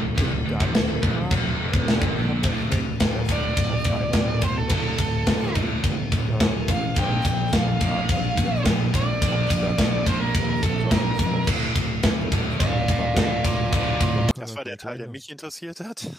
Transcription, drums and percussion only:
0.18 kick, crash
0.60 kick
0.75 snare, crash
1.03 kick
1.31 kick, crash
1.74 kick
1.88 snare, crash
2.02 kick
2.43 kick, ride
2.72 kick, ride
3.00 kick, snare, ride
3.29 kick, ride
3.57 kick, ride
3.84 kick, ride
4.13 kick, snare, ride
4.42 kick, ride
4.69 kick, ride
4.98 kick, ride
5.27 kick, snare, ride
5.55 kick, ride
5.84 kick, ride
6.12 kick, ride
6.40 kick, snare, ride
6.68 kick, ride
6.96 kick, ride
7.25 kick, ride
7.53 kick, snare, ride
7.81 kick, ride
8.09 kick, ride
8.37 kick, ride
8.65 kick, snare, ride
8.94 kick, ride
9.22 kick, ride
9.50 kick, ride
9.78 kick, snare, ride
10.06 kick, ride
10.35 kick, ride
10.63 kick, ride
10.91 kick, snare, ride
11.19 kick, ride
11.47 kick, crash
11.76 kick, ride
12.03 kick, snare, ride
12.32 kick, ride
12.60 kick, ride
12.88 kick, ride
13.17 kick, snare, ride
13.45 kick, ride
13.73 kick, ride
14.01 kick, ride

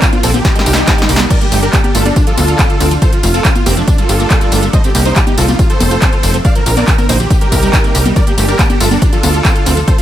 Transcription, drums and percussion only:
0.02 kick, clap, closed hi-hat, tambourine
0.13 closed hi-hat, tambourine, high conga
0.23 open hi-hat, ride, tambourine
0.34 closed hi-hat, tambourine, high conga
0.45 kick, snare, closed hi-hat, tambourine
0.56 snare, closed hi-hat, tambourine
0.66 open hi-hat, ride, tambourine
0.73 snare, closed hi-hat, tambourine
0.88 kick, snare, clap, closed hi-hat, tambourine
0.98 snare, closed hi-hat, tambourine
1.09 open hi-hat, ride, tambourine
1.16 snare, closed hi-hat, tambourine, high conga
1.30 kick, closed hi-hat, crash, tambourine
1.41 closed hi-hat, tambourine
1.52 open hi-hat, ride, tambourine
1.63 closed hi-hat, tambourine
1.73 kick, clap, closed hi-hat, tambourine
1.84 closed hi-hat, tambourine, high conga
1.95 open hi-hat, ride, tambourine
2.05 closed hi-hat, tambourine, high conga
2.16 kick, closed hi-hat, tambourine
2.27 closed hi-hat, tambourine
2.38 open hi-hat, ride, tambourine, high conga
2.48 closed hi-hat, tambourine
2.59 kick, clap, closed hi-hat, tambourine
2.70 closed hi-hat, tambourine
2.80 open hi-hat, ride, tambourine
2.91 closed hi-hat, tambourine
3.02 kick, closed hi-hat, tambourine
3.13 closed hi-hat, tambourine
3.23 open hi-hat, ride, tambourine
3.34 closed hi-hat, tambourine
3.45 kick, clap, closed hi-hat, tambourine
3.55 closed hi-hat, tambourine, high conga
3.66 open hi-hat, ride, tambourine
3.77 closed hi-hat, tambourine
3.88 kick, closed hi-hat, tambourine
3.98 closed hi-hat, tambourine
4.09 open hi-hat, ride, tambourine
4.20 closed hi-hat, tambourine
4.30 kick, clap, closed hi-hat, tambourine
4.41 closed hi-hat, tambourine
4.52 open hi-hat, ride, tambourine
4.63 closed hi-hat, tambourine
4.73 kick, closed hi-hat, tambourine
4.84 closed hi-hat, tambourine
4.95 open hi-hat, ride, tambourine
5.05 closed hi-hat, tambourine
5.16 kick, clap, closed hi-hat, tambourine
5.27 closed hi-hat, tambourine, high conga
5.38 open hi-hat, ride, tambourine
5.48 closed hi-hat, tambourine, high conga
5.59 kick, closed hi-hat, tambourine
5.70 closed hi-hat, tambourine
5.80 open hi-hat, ride, tambourine, high conga
5.91 closed hi-hat, tambourine
6.02 kick, clap, closed hi-hat, tambourine
6.13 closed hi-hat, tambourine
6.23 open hi-hat, ride, tambourine
6.34 closed hi-hat
6.45 kick, closed hi-hat, tambourine
6.55 closed hi-hat, tambourine
6.66 open hi-hat, ride, tambourine
6.77 clap, closed hi-hat, tambourine, high conga
6.88 kick, clap, closed hi-hat, tambourine
6.98 closed hi-hat, tambourine, high conga
7.09 open hi-hat, ride, tambourine
7.20 closed hi-hat, tambourine
7.30 kick, closed hi-hat, tambourine
7.41 closed hi-hat, tambourine
7.52 kick, open hi-hat, ride, tambourine
7.63 closed hi-hat, tambourine
7.73 kick, clap, closed hi-hat, tambourine
7.84 closed hi-hat, tambourine
7.95 open hi-hat, ride, tambourine
8.06 closed hi-hat, tambourine, high conga
8.16 kick, closed hi-hat, tambourine
8.27 closed hi-hat, tambourine
8.38 open hi-hat, ride, tambourine
8.48 closed hi-hat, tambourine
8.59 kick, clap, closed hi-hat, tambourine
8.70 closed hi-hat, tambourine, high conga
8.80 open hi-hat, ride, tambourine
8.91 closed hi-hat, tambourine, high conga
9.02 kick, closed hi-hat, tambourine
9.13 closed hi-hat, tambourine
9.23 open hi-hat, ride, tambourine, high conga
9.34 closed hi-hat, tambourine
9.45 kick, clap, closed hi-hat, tambourine
9.56 closed hi-hat, tambourine
9.66 open hi-hat, ride, tambourine
9.77 closed hi-hat, tambourine
9.88 kick, closed hi-hat, tambourine

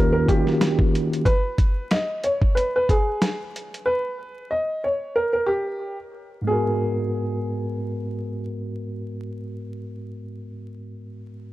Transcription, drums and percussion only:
0.28 kick, closed hi-hat
0.47 snare
0.61 snare, closed hi-hat
0.79 kick
0.95 closed hi-hat
1.13 closed hi-hat
1.26 kick, closed hi-hat
1.58 kick, closed hi-hat
1.91 snare, closed hi-hat
2.24 closed hi-hat
2.42 kick
2.57 closed hi-hat
2.89 kick, closed hi-hat
3.22 snare, closed hi-hat
3.56 closed hi-hat
3.74 closed hi-hat

